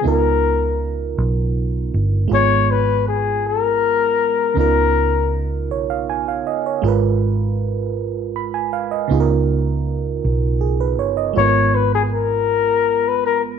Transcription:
<<
  \new Staff \with { instrumentName = "Flugelhorn" } { \time 6/8 \key gis \dorian \tempo 4. = 53 ais'4 r2 | cis''8 b'8 gis'8 ais'4. | ais'4 r2 | r2. |
r2. | cis''8 b'16 gis'16 ais'4~ ais'16 b'16 ais'8 | }
  \new Staff \with { instrumentName = "FM electric piano" } { \time 6/8 \key gis \dorian << { r2. | r2. | r4. cis''16 eis''16 gis''16 eis''16 dis''16 cis''16~ | cis''16 r4. r16 b''16 gis''16 eis''16 dis''16~ |
dis''16 r4. r16 gis'16 b'16 cis''16 dis''16~ | dis''16 r2 r8. | } \\ { <cis b dis' eis' ais'>2. | <gis b eis' gis'>2. | <cis b dis' eis' ais'>2. | <gis eis' ais' b'>2. |
<cis b dis' eis' gis' ais'>2. | <gis b eis' ais'>2. | } >> }
  \new Staff \with { instrumentName = "Fingered electric bass" } { \clef bass \time 6/8 \key gis \dorian cis,4. b,,4 g,,8 | gis,,2. | cis,4. b,,4 g,,8 | gis,,2. |
cis,4. b,,4 g,,8 | gis,,2. | }
>>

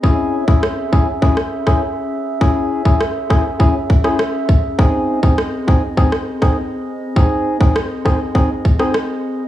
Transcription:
<<
  \new Staff \with { instrumentName = "Glass harmonica" } { \time 4/4 \key cis \minor \tempo 4 = 101 <cis' gis' e''>1~ | <cis' gis' e''>1 | <bis gis' dis''>1~ | <bis gis' dis''>1 | }
  \new Staff \with { instrumentName = "Synth stab" } { \time 4/4 \key cis \minor <cis' e' gis'>8. <cis' e' gis'>16 r8 <cis' e' gis'>16 r16 <cis' e' gis'>16 r8 <cis' e' gis'>16 r4 | <cis' e' gis'>8. <cis' e' gis'>16 r8 <cis' e' gis'>16 r16 <cis' e' gis'>16 r8 <cis' e' gis'>16 r4 | <bis dis' gis'>8. <bis dis' gis'>16 r8 <bis dis' gis'>16 r16 <bis dis' gis'>16 r8 <bis dis' gis'>16 r4 | <bis dis' gis'>8. <bis dis' gis'>16 r8 <bis dis' gis'>16 r16 <bis dis' gis'>16 r8 <bis dis' gis'>16 r4 | }
  \new DrumStaff \with { instrumentName = "Drums" } \drummode { \time 4/4 bd8. bd16 ss8 bd8 bd16 ss8 <bd ss>16 r4 | bd8. bd16 ss8 <bd ss>8 bd8 bd16 ss16 ss8 bd8 | bd8. bd16 ss8 bd8 bd16 ss8 <bd ss>16 r4 | bd8. bd16 ss8 <bd ss>8 bd8 bd16 ss16 ss4 | }
>>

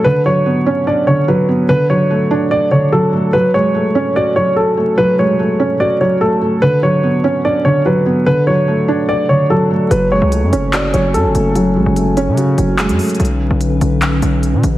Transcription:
<<
  \new Staff \with { instrumentName = "Grand piano" } { \time 4/4 \key fis \minor \tempo 4 = 146 b'8 cis''4. d''8 cis''8 b'4 | b'8 cis''4. d''8 cis''8 a'4 | b'8 cis''4. d''8 cis''8 a'4 | b'8 cis''4. d''8 cis''8 a'4 |
b'8 cis''4. d''8 cis''8 b'4 | b'8 cis''4. d''8 cis''8 a'4 | b'8 cis''4. d''8 cis''8 a'4 | r1 |
r1 | }
  \new Staff \with { instrumentName = "Analog synth pad" } { \time 4/4 \key fis \minor r1 | r1 | r1 | r1 |
r1 | r1 | <fis cis' gis''>1~ | <fis cis' gis''>1 |
<d cis' b'>1 | }
  \new Staff \with { instrumentName = "Felt piano" } { \time 4/4 \key fis \minor d8 fis8 b8 cis'8 d'8 d8 fis8 b8 | d8 fis8 a8 d'8 d''8 d8 fis8 a8 | fis8 gis8 a8 cis'8 fis'8 fis4 a8 | fis8 gis8 a8 cis'8 fis'8 fis8 a8 a8 |
d8 fis8 b8 cis'8 d'8 d8 fis8 b8 | d8 fis8 a8 d'8 d''8 d8 fis8 a8 | fis8 gis8 a8 cis'8 fis'8 fis4 a8 | fis8 gis8 a8 cis'8 fis'8 fis8 gis8 a8 |
r1 | }
  \new Staff \with { instrumentName = "808-style bass" } { \clef bass \time 4/4 \key fis \minor r1 | r1 | r1 | r1 |
r1 | r1 | fis,,8. cis,8 fis,16 fis,,4 fis,,8 fis,16 fis,,16 fis,,8~ | fis,,8 a,,16 fis,,4 cis8. fis,,8. fis,16 r8 |
b,,8. b,,8. b,,4 b,,8. b,16 a,,8 | }
  \new DrumStaff \with { instrumentName = "Drums" } \drummode { \time 4/4 r4 r4 r4 r4 | r4 r4 r4 r4 | r4 r4 r4 r4 | r4 r4 r4 r4 |
r4 r4 r4 r4 | r4 r4 r4 r4 | hh4 hh8 hh8 <hc hh>8 hh8 hh8 hh8 | hh4 hh8 hh8 hh8 hh8 <hc hh>16 hh16 hho16 hh32 hh32 |
hh32 hh8. r32 hh8 hh8 <hc hh>8 hh8 hh8 hh8 | }
>>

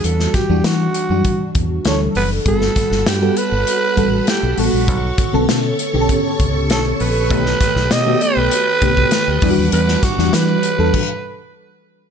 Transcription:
<<
  \new Staff \with { instrumentName = "String machine" } { \time 4/4 \key b \minor \tempo 4 = 99 << { r1 | <fis'' b''>1 | <cis'' cis'''>1 | <g'' dis'''>2.~ <g'' dis'''>8 <fis'' d'''>8~ |
<fis'' d'''>2 r2 | } \\ { r1 | a'1~ | a'1~ | a'2.~ a'8 g8~ |
g2 r2 | } >> }
  \new Staff \with { instrumentName = "Alto saxophone" } { \time 4/4 \key b \minor a'8 g'8 fis'4. r8 cis''8 b'8 | a'4 g'8 b'4. g'8 fis'8~ | fis'4. r4. a'8 b'8~ | b'4 dis''8 b'2~ b'8 |
b'8 fis'8 b'2 r4 | }
  \new Staff \with { instrumentName = "FM electric piano" } { \time 4/4 \key b \minor <e g d' fis'>8 r16 <e g d' fis'>4 <e g d' fis'>4 r16 <e g d' a'>4 | <g b fis' a'>4 r16 <g b fis' a'>4 r16 <g b fis' a'>4 <g b fis' a'>8 | r8. <d b cis' a'>4 <d b cis' g' a'>4 r16 <d b cis' a'>4 | <dis a b g'>4 r16 <dis a b fis' g'>4 r16 <dis a b g'>4 <e g d' e' fis'>8~ |
<e g d' e' fis'>8 r16 <e g d' fis'>4 <e g d' a'>16 r2 | }
  \new Staff \with { instrumentName = "Fingered electric bass" } { \clef bass \time 4/4 \key b \minor e,8 r16 e,16 e8 r16 fis,16 r8 e,8 d,8 fis,,8 | g,,8 r16 g,,16 g,8 r16 g,,16 r8 a,,8 r16 b,,16 a,,16 ais,,16 | b,,8 r16 b,,16 b,8 r16 b,,16 r8 cis,8 b,,8 ais,,8 | b,,8 r16 b,,16 b,8 r16 b,,16 r8 c,8 r16 d,16 e,16 dis,16 |
e,8 r16 e,16 e8 r16 e,16 r2 | }
  \new DrumStaff \with { instrumentName = "Drums" } \drummode { \time 4/4 hh16 sn16 <hh bd sn>8 <hh sn>8 hh8 <hh bd>8 <hh bd>8 <hh sn>8 hho8 | <hh bd>16 sn16 <hh bd sn>16 sn16 <hh sn>8 hh8 hh8 <hh bd>8 <hh sn>8 hho8 | <hh bd>8 <hh bd>8 <hh sn>8 hh8 <hh bd>8 <hh bd>8 <hh sn>8 hho8 | <hh bd>16 sn16 <hh bd sn>16 sn16 <hh sn>8 hh8 hh8 <hh bd>16 bd16 <hh sn>8 <hho bd>8 |
hh16 sn16 <hh bd sn>16 sn16 <hh sn>8 hh8 <cymc bd>4 r4 | }
>>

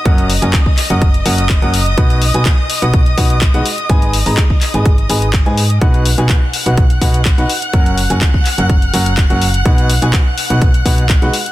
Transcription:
<<
  \new Staff \with { instrumentName = "Violin section" } { \time 4/4 \key b \major \tempo 4 = 125 <dis'' dis'''>1~ | <dis'' dis'''>1~ | <dis'' dis'''>1 | <fis'' fis'''>1~ |
<fis'' fis'''>1~ | <fis'' fis'''>1 | }
  \new Staff \with { instrumentName = "Grand piano" } { \time 4/4 \key b \major <fis cis' fis' ais' fis''>8 r16 <fis cis' fis' ais' gis''>16 r8. <fis cis' fis' ais' fis''>16 r8 <fis cis' fis' ais' fis''>16 r8 <fis cis' fis' ais' fis''>16 r8 | <b, dis' fis' b' fis''>8 r16 <b, dis' fis' b' gis''>16 r8. <b, dis' fis' b' fis''>16 r8 <b, dis' fis' b' fis''>16 r8 <gis dis' fis' b' fis''>16 r8 | <gis dis' gis' b' gis''>8 r16 <gis dis' gis' b' ais''>16 r8. <gis dis' gis' b' gis''>16 r8 <gis dis' gis' b' gis''>16 r8 <gis dis' gis' b' gis''>16 r8 | <b, dis' fis' b' fis''>8 r16 <b, dis' fis' b' gis''>16 r8. <b, dis' fis' b' fis''>16 r8 <b, dis' fis' b' fis''>16 r8 <dis' fis' b' fis''>16 r8 |
<fis cis' fis' ais' fis''>8 r16 <fis cis' fis' ais' gis''>16 r8. <fis cis' fis' ais' fis''>16 r8 <fis cis' fis' ais' fis''>16 r8 <fis cis' fis' ais' fis''>16 r8 | <b, dis' fis' b' fis''>8 r16 <b, dis' fis' b' gis''>16 r8. <b, dis' fis' b' fis''>16 r8 <b, dis' fis' b' fis''>16 r8 <gis dis' fis' b' fis''>16 r8 | }
  \new Staff \with { instrumentName = "FM bass" } { \clef bass \time 4/4 \key b \major fis,,8. fis,,16 r8. fis,,8. fis,,8. fis,,8. | b,,8. b,,16 r8. b,,8. b,,8. b,,16 r8 | gis,,8. gis,,16 r8. gis,,8. gis,,8. gis,8. | b,,8. b,,16 r8. b,,8. b,,8. b,,16 r8 |
fis,,8. fis,,16 r8. fis,,8. fis,,8. fis,,8. | b,,8. b,,16 r8. b,,8. b,,8. b,,16 r8 | }
  \new DrumStaff \with { instrumentName = "Drums" } \drummode { \time 4/4 <hh bd>16 hh16 hho16 hh16 <hc hh bd>16 bd16 <hc hho>16 hh16 <hh bd>16 hh16 hho16 hh16 <hc hh bd>16 hh16 hho8 | <hh bd>16 hh16 hho16 hh16 <hc hh bd>8 hho16 hh16 <hh bd>16 hh16 <hho bd>16 hh16 <hc hh bd>16 hh16 hho16 hh16 | <hh bd>16 hh16 hho16 hho16 <hc hh bd>16 bd16 <hc hho>16 hh16 <hh bd>16 hh16 hho16 hh16 <hc hh bd>16 hh16 hho16 hh16 | <hh bd>16 hh16 hho16 hh16 <hc hh bd>8 hho16 hh16 <hh bd>16 hh16 <hho bd>16 hh16 <hc hh bd>16 hh16 hho16 hh16 |
<hh bd>16 hh16 hho16 hh16 <hc hh bd>16 bd16 <hc hho>16 hh16 <hh bd>16 hh16 hho16 hh16 <hc hh bd>16 hh16 hho16 hh16 | <hh bd>16 hh16 hho16 hh16 <hc hh bd>8 hho16 hh16 <hh bd>16 hh16 <hho bd>16 hh16 <hc hh bd>16 hh16 hho16 hh16 | }
>>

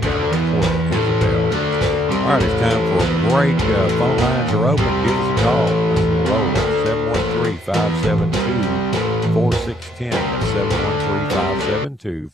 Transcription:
<<
  \new Staff \with { instrumentName = "Overdriven electric guitar" } { \clef bass \time 4/4 \key d \major \tempo 4 = 101 <d a d'>8 <e b e'>4 <a, e a>4 <d a d'>4 <c g c'>8 | <a, e a>4 <e b e'>4 <a, e a>4 <dis bes dis'>8 <a, e>8 | <c g c'>4 <a, e a>4. <c g c'>8 <d a d'>4 | <a, e a>8 r8 <e b e'>8 <a, e>8 <c g c'>4 <a, e a>8 <a, e>8 |
r4 <c g c'>8 <a, e a>8 <d a d'>4 <c g c'>8 <d a d'>8 | }
  \new Staff \with { instrumentName = "Picked electric bass" } { \clef bass \time 4/4 \key d \major d,8 e,4 a,,4 d,4 c,8 | a,,4 e,4 a,,4 dis,8 a,,8 | r4 a,,4. c,8 d,4 | a,,8 r8 e,8 a,,8 r4 a,,8 a,,8 |
r4 c,8 a,,8 d,4 c,8 d,8 | }
  \new DrumStaff \with { instrumentName = "Drums" } \drummode { \time 4/4 <bd cymr>8 cymr8 <bd cymr sn>8 cymr8 <bd cymr>8 cymr8 <bd cymr sn>8 cymr8 | <bd cymr>8 cymr8 <bd cymr sn>8 cymr8 <bd cymr>8 cymr8 <bd cymr sn>8 cymr8 | <bd cymr>8 cymr8 <bd cymr sn>8 cymr8 <bd cymr>8 cymr8 <bd cymr sn>8 cymr8 | <bd cymr sn>8 cymr8 <cymr sn>8 <bd cymr>16 bd16 <bd cymr sn>8 cymr8 <cymr sn>8 cymr8 |
<bd cymr sn>8 cymr8 <cymr sn>8 <bd cymr>8 <bd cymr sn>8 cymr8 <cymr sn>8 cymr8 | }
>>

